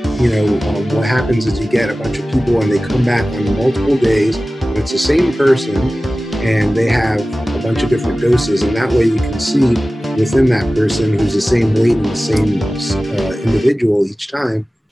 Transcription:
0.04 D2 D3 A3 D4 F4, kick, closed hi-hat, crash
0.19 D2, closed hi-hat
0.33 A3 D4 F4, closed hi-hat
0.47 D2, closed hi-hat
0.61 D2 A3 D4 F4, snare, closed hi-hat
0.75 closed hi-hat
0.90 D3 A3 D4 F4, closed hi-hat
1.04 closed hi-hat
1.18 D2 A3 D4 F4, kick, closed hi-hat
1.33 closed hi-hat
1.47 D2 A3 D4 G4, kick, closed hi-hat
1.61 closed hi-hat
1.76 A1 A3 D4 F4, snare, closed hi-hat
1.90 closed hi-hat
2.04 G1 A#3 D4 G4, closed hi-hat
2.19 closed hi-hat
2.33 G1, kick, closed hi-hat
2.47 G1, closed hi-hat
2.61 A#3 D4 G4, closed hi-hat
2.76 G1, closed hi-hat
2.90 G1 A#3 D4 G4, snare, closed hi-hat
3.04 closed hi-hat
3.18 G2 A#3 D4 G4, kick, closed hi-hat
3.33 closed hi-hat
3.47 G1 A#3 D4 G4, kick, closed hi-hat
3.61 closed hi-hat
3.75 G2 A#3 D4 G4, kick, closed hi-hat
3.90 closed hi-hat
4.04 G1 A#3 D4 G4, snare, closed hi-hat
4.19 closed hi-hat
4.33 G1 A#3 D4 G4, closed hi-hat
4.47 closed hi-hat
4.61 C2 E3 C4 E4 G4, kick, closed hi-hat
4.75 C2, closed hi-hat
4.90 C4 E4 G4, closed hi-hat
5.04 C2, closed hi-hat
5.18 C2 C4 E4 G4, snare, closed hi-hat
5.33 closed hi-hat
5.47 C3 C4 E4 G4, closed hi-hat
5.61 closed hi-hat
5.75 C2 C4 E4 A4, kick, closed hi-hat
5.90 closed hi-hat
6.04 C2 C4 E4 G4, kick, closed hi-hat
6.18 closed hi-hat
6.33 A1 C4 E4 G4, snare, closed hi-hat
6.47 closed hi-hat
6.61 G1 C4 E4 G4, closed hi-hat
6.75 closed hi-hat
6.90 D2 D3 A#3 D4 F4, kick, closed hi-hat
7.04 D2, closed hi-hat
7.18 A#3 D4 F4, closed hi-hat
7.33 D2, closed hi-hat
7.47 D2 A#3 D4 F4, snare, closed hi-hat
7.61 closed hi-hat
7.75 D3 A#3 D4 F4, kick, open hi-hat
7.90 closed hi-hat
8.04 D2 A#3 D4 F4, kick, closed hi-hat
8.18 closed hi-hat
8.33 D3 A#3 D4 F4, kick, closed hi-hat
8.47 closed hi-hat
8.61 D2 A#3 D4 F4, snare, closed hi-hat
8.76 closed hi-hat
8.90 D2 A#3 D4 F4, open hi-hat
9.04 closed hi-hat
9.18 D2 D3 A3 D4 F4, kick, closed hi-hat
9.33 D2, closed hi-hat
9.47 A3 D4 F4, closed hi-hat
9.61 D2, closed hi-hat
9.76 D2 A3 D4 F4, snare, closed hi-hat
9.90 closed hi-hat
10.04 D3 A3 D4 F4, closed hi-hat
10.18 closed hi-hat
10.33 D2 A3 D4 F4, kick, closed hi-hat
10.47 closed hi-hat
10.61 D2 A3 D4 F4, kick, closed hi-hat
10.76 closed hi-hat
10.90 A1 A3 D4 F4, snare, closed hi-hat
11.04 closed hi-hat
11.18 G1 A#3 D4 G4, open hi-hat
11.33 closed hi-hat
11.47 G1, kick, closed hi-hat
11.61 G1, closed hi-hat
11.76 A#3 D4 G4, closed hi-hat
11.90 G1, closed hi-hat
12.04 G1 A#3 D4 G4, snare, closed hi-hat
12.18 closed hi-hat
12.33 G2 A#3 D4 G4, kick, closed hi-hat
12.47 closed hi-hat
12.61 G1 A#3 D4 G4, kick, closed hi-hat
12.75 closed hi-hat
12.90 G2 A#3 D4 G4, kick, closed hi-hat
13.04 closed hi-hat
13.18 G1 A#3 D4 G4, snare, closed hi-hat
13.33 closed hi-hat
13.47 G1 A#3 D4 G4, open hi-hat
13.61 closed hi-hat

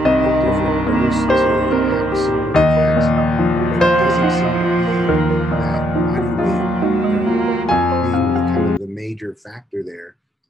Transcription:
Already playing: D#3 G4
0.05 C2 C4 D#5
0.26 G4
0.46 G2 A#4
0.68 A#4
0.87 A#3 C4
1.10 D#4
1.29 G4 A#4 C5
1.52 D#4
1.72 C4 A#4
1.92 A#4
2.12 G4
2.34 G4
2.54 D#2 F3 D#4 D#5
2.77 A#4
2.96 A#2 D#5
3.18 D#5
3.39 F3 D#4
3.59 F#4
3.80 F4 C5 D#5
4.02 F#4
4.22 D#4 F#5
4.45 D#5
4.64 F4
4.87 A#4
5.08 D#2 D#4 A#4
5.30 A#4
5.51 A#2 D#5
5.74 D#5
5.95 F3 D#4
6.18 F#4
6.38 F#3 F4 D#5
6.60 F#4
6.82 G#3 D#4 F#4
7.04 D#5
7.26 A#3 F4
7.48 A#4
7.69 F2 F3 F4 G#5
7.92 C5
8.14 C3 F5
8.36 F5
8.56 G#3 F4

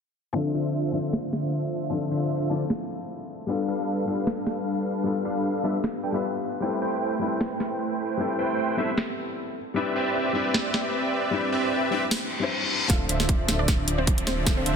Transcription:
0.33 D3 F3 C4 D4 F4 C5 E5
0.37 A4
0.54 D3 D4 F4 C5 E5
0.92 D3 F3 C4 D4 F4 C5 E5
0.96 A4
1.13 snare
1.33 snare
1.90 F3 C4 D4 E5
1.94 A4
2.11 D3 D4 F4 C5 E5
2.50 D3 F3 C4 D4 E4 F4 A4 C5 D5
2.70 snare
3.47 G3 B3 D4 F4 A4 B4 F5
3.51 A4
3.68 G3 D4 A4 B4 F5
4.05 G3 B3 D4 F4 A4 B4 F5
4.27 snare
4.47 snare
5.03 G3 B3 D4 F4
5.07 A4
5.25 G3 D4 A4 B4 F5
5.63 G3 B3 D4 F4 A4 B4 E5
5.84 snare
6.03 G3 D4 A4 B4 G5
6.12 G3 B3 D4 F4 A4 B4 E5
6.16 B4
6.60 G3 A3 C4 E4 A4 B4 C5 G5
6.82 A3 E4 B4 C5 G5
7.19 G3 A3 C4 E4 B4 C5 G5
7.23 A4
7.41 snare
7.60 snare
8.17 G3 C4 E4
8.21 A4
8.39 A3 E4 B4 C5 G5
8.77 G3 A3 B3 C4 E4 A4 B4 C5 E5
8.98 snare
9.74 G3 C4 D4 E4 G4 B4 D5 E5
9.96 C4 G4 B4 D5 E5
10.33 G3 C4 D4 E4 G4 B4 D5 E5
10.37 B4
10.54 snare
10.74 snare
11.31 G3 C4 D4 E4
11.35 B4
11.52 C4 G4 B4 D5 E5
11.91 G3 C4 D4 E4 G4 B4 D5 E5
12.11 snare, reverse cymbal
12.39 G3 C4 D4 E4
12.43 C5
12.88 D1 D3 F3 C4 D4 F4 C5 D5 E5 F5, kick, snare, closed hi-hat, riser
12.92 A4
13.09 D1 D3 D4 F4 C5 E5, closed hi-hat
13.20 snare
13.29 kick, closed hi-hat
13.47 D1 D3 F3 C4 D4 F4 A4 C5 E5, snare, closed hi-hat
13.59 D4 D5
13.68 kick, snare, closed hi-hat
13.88 closed hi-hat
13.98 C4 C5
14.07 kick, closed hi-hat
14.18 closed hi-hat
14.27 C4 C5, snare, closed hi-hat
14.45 F3 C4 D4 E5, kick, snare, closed hi-hat
14.49 A4
14.57 C4 C5
14.66 D1 D3 D4 F4 C5 E5, closed hi-hat

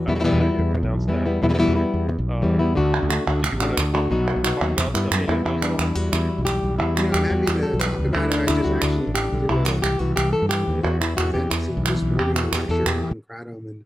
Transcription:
Already playing: E2
0.07 E2 B2 E3 G3 B3 E4
0.15 E3 G3 B3 E4
0.19 E3 G3 B3 E4
0.24 B2 E3 G3 B3 E4
0.33 E2
0.41 G3 B3 E4
0.58 E2
0.74 muted nylon-string guitar stroke
0.83 B1
1.08 E2 E3 G3 B3 E4
1.25 G3 B3 E4
1.42 E2 B2 E3 G3 B3 E4
1.49 E3 G3 B3 E4
1.54 E3 G3 B3 E4
1.58 B2 E3 G3 B3 E4
1.68 E2
1.76 G3 B3 E4
1.94 E2
2.09 muted nylon-string guitar stroke
2.19 B1
2.42 E2 E3 G3 B3 E4
2.59 G3 B3 E4
2.75 D2 D3 A3 D4 F#4
3.03 D2
3.09 A3 D4 F#4, clap
3.26 D2 D3 A3 D4 F#4
3.43 muted nylon-string guitar stroke, clap
3.52 A1
3.60 A3 D4 F#4, clap
3.77 D2, clap
3.94 A3 D4 F#4
4.10 B1 B2 F#3 B3 D#4 F#4
4.28 clap
4.36 B1
4.44 B3 D#4 F#4, clap
4.61 D#2 F#3 B3 D#4 F#4
4.78 E2, muted nylon-string guitar stroke, clap
4.87 B1
4.94 G2 G3 B3 E4, clap
5.11 F#2, clap
5.28 E2 G3 B3 E4
5.45 E2 E4, clap
5.62 G3 D4, clap
5.78 E2 E4, clap
5.95 E2 G3 F#4
6.12 E2 E4, clap
6.38 B1
6.45 G3 G4, clap
6.63 B1
6.79 E2 E4
6.96 G3 F#4, clap
7.12 E2 G4, clap
7.30 E2 G3 F#4
7.46 E2 G4, clap
7.63 A4
7.73 B1
7.80 B2 B4, clap
7.98 C#2 C3
8.13 D2 D3 G3 B3 E4
8.30 D4, clap
8.47 D2 E4, clap
8.64 D2 G3 F#4
8.82 D2 D4, clap
9.00 B3
9.07 A1
9.15 E3 G4, clap
9.32 B1 D3
9.49 C2 C3 E4
9.65 E3 F#4, clap
9.82 C2 G4, clap
9.99 C2 E3 F#4
10.16 C2 G4, clap
10.33 A4
10.42 G2
10.49 E3 G4, clap
10.68 D#2
10.83 E2 F#4
11.01 E3 E4, clap
11.17 E2 F#4, clap
11.34 E2 E3 G4
11.50 E2 E4, clap
11.77 B1
11.86 E3, clap
12.02 B1
12.19 E2 G4
12.35 E3 F#4, clap
12.52 E2 G4, clap
12.69 E2 E3 A4
12.86 E2 G4, clap
13.04 B3

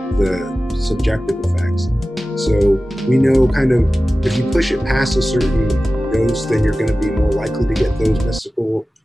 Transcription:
Already playing: D#3 A#3 C4 F4 C5
0.11 F1, kick
0.26 closed hi-hat
0.55 kick
0.70 F1, cross-stick, closed hi-hat
0.85 closed hi-hat
0.99 A#1, kick, cross-stick, closed hi-hat
1.12 G#3
1.29 cross-stick, closed hi-hat
1.44 F2, closed hi-hat
1.58 closed hi-hat
1.79 A#4
1.88 A#2, kick
1.91 kick
1.95 kick
1.99 kick, closed hi-hat, high tom
2.17 snare
2.47 A#1, closed hi-hat
2.61 kick, closed hi-hat
2.91 snare
2.98 snare
3.20 mid tom
3.35 G#1, closed hi-hat
3.50 kick, cross-stick
3.55 C4 G4 C5
3.79 D#2, kick
3.94 closed hi-hat
4.08 kick, closed hi-hat
4.23 G#2, snare
4.25 snare
4.28 snare
4.30 snare
4.33 snare
4.35 snare
4.52 kick, closed hi-hat
4.82 G#1, kick
4.97 cross-stick
5.11 kick, closed hi-hat
5.26 closed hi-hat
5.41 D#1, snare, open hi-hat
5.55 kick
5.70 C2, closed hi-hat
5.76 D4
5.83 A#3, kick, cross-stick, closed hi-hat
5.94 cross-stick
6.04 cross-stick
6.14 G1, kick, closed hi-hat
6.29 closed hi-hat
6.44 closed hi-hat
6.49 closed hi-hat
6.53 closed hi-hat
6.58 G1, kick, closed hi-hat
6.63 kick, closed hi-hat
6.68 kick, closed hi-hat
6.73 open hi-hat
6.88 kick, closed hi-hat, high tom
7.02 closed hi-hat
7.17 C2, kick, cross-stick, high tom
7.32 closed hi-hat
7.46 closed hi-hat
7.61 kick
7.76 G1, snare
7.91 kick, cross-stick
8.05 F1, closed hi-hat
8.14 C4
8.20 kick, cross-stick, closed hi-hat

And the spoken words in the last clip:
the subjective effects. So we know kind of if you push it past a certain dose, then you're going to be more likely to get those mystical